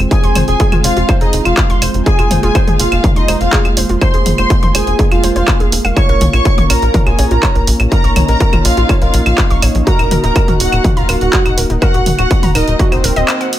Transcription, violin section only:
0.11 0.40 G#5 loud
0.48 0.77 G#5 loud
0.84 1.13 F5 loud
1.21 1.40 D#5 medium
1.46 1.75 F5 medium
2.06 2.36 G#5 loud
2.43 2.72 G#5 loud
2.80 3.09 F5 loud
3.16 3.36 D#5 medium
3.41 3.70 F5 loud
4.02 4.31 C6 medium
4.38 4.67 C6 loud
4.75 5.04 G#5 loud
5.12 5.31 F5 medium
5.36 5.65 F5 medium
5.97 6.26 C#6 loud
6.33 6.62 C#6 loud
6.70 6.99 A#5 loud
7.07 7.26 G#5 medium
7.31 7.60 A#5 medium
7.92 8.21 A#5 loud
8.28 8.58 A#5 loud
8.65 8.94 F5 loud
9.02 9.21 F5 medium
9.26 9.55 F5 medium
9.87 10.16 A#5 loud
10.24 10.53 A#5 loud
10.60 10.89 F#5 loud
10.97 11.16 F5 medium
11.21 11.50 F#5 medium
11.82 12.11 F#5 loud
12.19 12.48 F#5 loud
12.55 12.84 D#5 loud
12.92 13.11 C5 medium
13.16 13.45 C5 loud

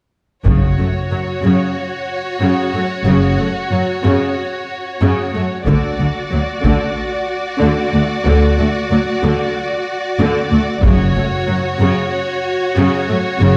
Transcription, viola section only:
0.46 0.76 C#3 soft
0.78 0.86 A3 soft
1.11 1.19 F#3 soft
1.43 1.73 C#3 soft
2.41 2.72 C#3 soft
2.74 2.82 A3 soft
3.07 3.37 C#3 soft
3.39 3.47 A3 soft
3.72 3.80 F#3 soft
4.04 4.34 C#3 soft
5.01 5.32 C#3 medium
5.34 5.42 A3 soft
5.66 5.96 D3 soft
5.99 6.07 A3 soft
6.31 6.39 F#3 soft
6.63 6.94 D3 medium
7.60 7.91 D3 soft
7.93 8.01 A3 soft
8.25 8.56 D3 medium
8.58 8.66 A3 soft
8.91 8.99 F#3 soft
9.23 9.53 D3 medium
10.20 10.50 D3 medium
10.52 10.60 A3 soft
10.84 11.14 C#3 medium
11.15 11.23 A3 soft
11.48 11.56 F#3 soft
11.80 12.10 C#3 medium
12.76 13.07 C#3 medium
13.08 13.16 A3 soft
13.40 13.57 C#3 medium

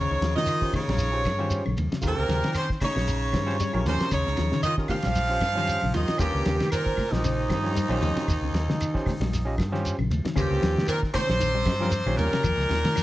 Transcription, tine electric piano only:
0.62 0.80 C#4 medium
0.62 0.80 F4 medium
0.62 0.80 G4 medium
0.62 0.80 C5 medium
1.12 1.21 C#4 medium
1.12 1.22 F4 medium
1.12 1.22 G4 medium
1.12 1.22 C5 medium
1.39 1.62 C#4 loud
1.39 1.63 F4 medium
1.39 1.62 G4 loud
1.39 1.63 C5 loud
2.01 2.41 C#3 medium
2.01 2.41 F4 medium
2.01 2.41 G4 medium
2.01 2.42 A#4 medium
3.33 3.38 G4 medium
3.33 3.39 C5 loud
3.46 3.55 C#4 loud
3.46 3.56 F4 medium
3.46 3.56 G4 medium
3.46 3.56 C5 loud
3.73 4.09 C#4 medium
3.73 4.09 F4 medium
3.73 4.10 G4 medium
3.73 4.10 A#4 medium
4.78 4.96 C#4 medium
4.78 4.96 F4 medium
4.78 4.96 G4 medium
4.78 4.96 A#4 medium
5.29 5.38 C#4 medium
5.29 5.38 F4 medium
5.29 5.39 G4 medium
5.29 5.39 C5 medium
5.55 5.79 C#4 loud
5.55 5.79 F4 loud
5.55 5.80 G4 medium
5.55 5.80 C5 loud
6.18 6.57 C#4 medium
6.18 6.57 F4 medium
6.18 6.58 G4 medium
6.18 6.58 A#4 loud
7.49 7.55 G4 medium
7.49 7.55 C5 medium
7.63 7.72 C#4 medium
7.63 7.72 F4 medium
7.63 7.73 G4 medium
7.63 7.73 C#5 medium
7.89 8.26 C#4 loud
7.89 8.26 F4 medium
7.89 8.26 G4 medium
7.89 8.26 C5 loud
8.94 9.12 C#4 medium
8.94 9.12 F4 medium
8.94 9.12 G4 medium
8.94 9.13 C5 medium
9.45 9.54 C#4 loud
9.45 9.55 F4 medium
9.45 9.55 G4 medium
9.45 9.55 D#5 loud
9.72 9.95 C#4 loud
9.72 9.95 F4 medium
9.72 9.96 G4 loud
9.72 9.96 C5 loud
10.36 10.74 C#4 medium
10.36 10.74 F4 medium
10.36 10.75 G4 medium
10.36 10.75 C5 loud
11.66 11.72 G4 medium
11.66 11.73 D#5 loud
11.81 11.89 C#4 loud
11.81 11.89 F4 loud
11.81 11.90 G4 loud
11.81 11.90 A#4 loud
12.06 12.42 C#4 medium
12.06 12.42 F4 medium
12.06 12.43 G4 medium
12.06 12.43 C#5 medium

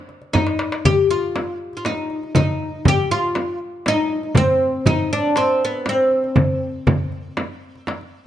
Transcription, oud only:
0.33 0.85 D#4 medium
0.85 1.10 G4 medium
1.11 1.57 F4 medium
1.77 1.84 F4 soft
1.86 2.32 D#4 medium
2.36 2.87 D#4 medium
2.88 3.10 G4 medium
3.11 3.57 F4 medium
3.88 4.38 D#4 medium
4.37 4.88 C4 medium
4.87 5.12 D#4 medium
5.13 5.36 D4 medium
5.37 5.62 C4 medium
5.65 5.89 B3 medium
5.89 8.26 C4 medium

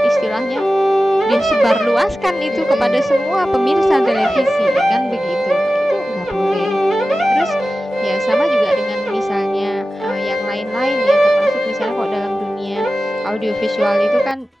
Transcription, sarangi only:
0.00 0.18 D5 medium
0.17 0.60 C5 medium
0.59 1.22 G4 medium
1.21 1.32 A4 medium
1.31 1.41 D5 medium
1.41 1.53 E5 medium
1.52 1.62 D5 medium
1.61 1.72 C5 medium
1.71 1.83 E5 medium
1.82 1.92 D5 medium
2.22 2.64 C5 medium
2.63 3.04 D5 medium
3.02 3.44 C5 medium
3.44 4.08 G4 medium
4.07 4.18 D5 medium
4.16 4.27 G5 medium
4.26 4.39 E5 medium
4.37 4.49 C5 medium
4.47 4.69 D5 medium
4.68 4.79 C5 medium
4.77 4.88 G5 medium
5.11 5.52 C5 medium
5.51 5.92 D5 medium
5.90 6.32 C5 medium
6.31 6.93 G4 medium
6.91 7.02 A4 medium
7.01 7.13 C5 medium
7.12 7.22 E5 medium
7.21 7.42 G5 medium
7.41 7.53 E5 medium
7.51 7.61 D5 medium
7.61 7.71 C5 medium
7.93 8.34 C5 medium
8.33 8.73 D5 medium
8.71 9.12 C5 medium
9.10 9.70 G4 medium
10.00 10.11 A4 medium
10.09 10.59 C5 medium
10.69 11.10 C5 loud
11.09 11.41 D5 loud
11.42 11.49 D5 medium
11.47 11.83 C5 medium
11.82 11.90 A4 medium
11.88 12.46 G4 medium
12.76 12.87 A4 medium
12.85 13.33 C5 medium
13.44 13.82 C5 medium
13.81 14.21 D5 medium
14.19 14.31 C5 medium

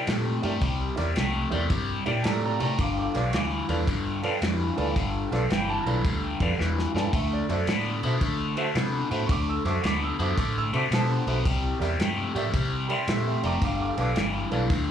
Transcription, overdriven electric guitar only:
0.07 0.40 C3 medium
0.07 0.40 A3 loud
0.43 0.60 C3 medium
0.43 0.60 A3 medium
0.62 0.94 C3 medium
0.62 0.95 G3 medium
0.98 1.14 C3 medium
0.98 1.14 G3 medium
1.15 1.48 C3 medium
1.15 1.48 A3 medium
1.52 1.68 C3 medium
1.52 1.69 A3 medium
1.70 2.03 C3 medium
1.70 2.03 G3 loud
2.06 2.23 C3 medium
2.06 2.23 G3 medium
2.24 2.57 C3 medium
2.24 2.57 A3 loud
2.60 2.77 C3 medium
2.60 2.77 A3 medium
2.78 3.11 G2 medium
2.78 3.11 D3 medium
3.14 3.31 G2 medium
3.14 3.31 D3 medium
3.33 3.65 G2 medium
3.33 3.66 E3 medium
3.69 3.85 G2 medium
3.69 3.86 E3 medium
3.88 4.20 G2 medium
3.88 4.20 D3 medium
4.24 4.40 G2 medium
4.24 4.40 D3 medium
4.42 4.74 G2 loud
4.42 4.74 E3 loud
4.78 4.94 G2 medium
4.78 4.95 E3 medium
4.96 5.28 G2 medium
4.96 5.29 D3 medium
5.32 5.49 G2 medium
5.32 5.49 D3 medium
5.51 5.83 G2 medium
5.51 5.83 E3 loud
5.86 6.03 G2 medium
5.86 6.03 E3 medium
6.05 6.37 G2 medium
6.05 6.37 D3 loud
6.40 6.57 G2 medium
6.40 6.57 D3 medium
6.59 6.91 G2 medium
6.59 6.91 E3 loud
6.95 7.11 G2 medium
6.95 7.11 E3 medium
7.13 7.45 D3 medium
7.13 7.45 A3 medium
7.49 7.65 D3 medium
7.49 7.66 A3 medium
7.68 8.00 D3 medium
7.68 8.00 B3 medium
8.03 8.20 D3 medium
8.03 8.20 B3 medium
8.22 8.54 D3 medium
8.22 8.54 A3 medium
8.57 8.74 D3 medium
8.57 8.74 A3 medium
8.75 9.08 D3 medium
8.75 9.08 B3 loud
9.11 9.27 D3 medium
9.11 9.28 B3 loud
9.29 9.62 D3 medium
9.29 9.62 A3 medium
9.65 9.82 D3 medium
9.65 9.82 A3 medium
9.83 10.16 D3 medium
9.83 10.16 B3 loud
10.19 10.36 D3 medium
10.19 10.36 B3 medium
10.37 10.70 D3 medium
10.37 10.70 A3 medium
10.73 10.90 D3 medium
10.73 10.90 A3 medium
10.91 11.24 D3 loud
10.91 11.24 B3 loud
11.27 11.44 D3 medium
11.27 11.44 B3 medium
11.45 11.78 C3 medium
11.45 11.78 G3 loud
11.82 11.98 C3 medium
11.82 11.98 G3 medium
12.00 12.32 C3 medium
12.00 12.32 A3 medium
12.35 12.52 C3 medium
12.35 12.52 A3 medium
12.54 12.86 C3 medium
12.54 12.87 G3 medium
12.90 13.06 C3 medium
12.90 13.06 G3 medium
13.08 13.40 C3 loud
13.08 13.41 A3 loud
13.44 13.60 C3 medium
13.44 13.61 A3 loud
13.62 13.94 G2 medium
13.62 13.95 D3 medium
13.98 14.14 G2 medium
13.98 14.15 D3 medium
14.16 14.48 G2 medium
14.16 14.49 E3 medium
14.52 14.69 G2 medium
14.52 14.69 E3 medium
14.70 14.90 G2 loud
14.70 14.90 D3 loud

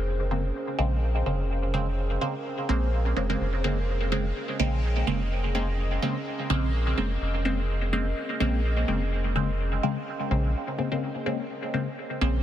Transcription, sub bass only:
0.00 0.52 F1 loud
0.79 1.23 A#1 loud
1.26 2.18 F1 medium
2.69 3.13 A#1 loud
3.17 3.36 F1 medium
3.40 4.32 F1 loud
4.60 5.04 A#1 loud
5.07 5.99 F1 medium
6.50 6.94 A#1 loud
6.98 7.17 F1 medium
7.21 8.13 F1 loud
8.41 8.85 A#1 medium
8.88 9.80 F1 medium
10.31 10.55 A#1 loud
12.21 12.42 A#1 loud

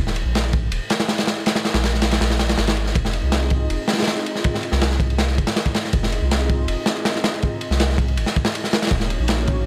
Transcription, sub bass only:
0.00 0.24 D#1 loud
0.25 0.70 A#1 loud
0.71 0.80 D#1 medium
1.74 2.19 A#1 medium
2.21 2.57 A#1 medium
2.58 2.94 G#1 loud
2.95 3.22 F1 loud
3.23 3.68 C2 medium
3.70 3.78 F1 medium
4.72 5.40 C2 medium
5.38 5.46 F1 loud
5.93 6.20 F1 loud
6.21 6.67 C2 medium
6.68 6.76 F1 loud
7.70 8.18 C2 medium
8.17 8.25 G#1 loud
8.91 9.18 D#1 loud
9.19 9.65 A#1 loud

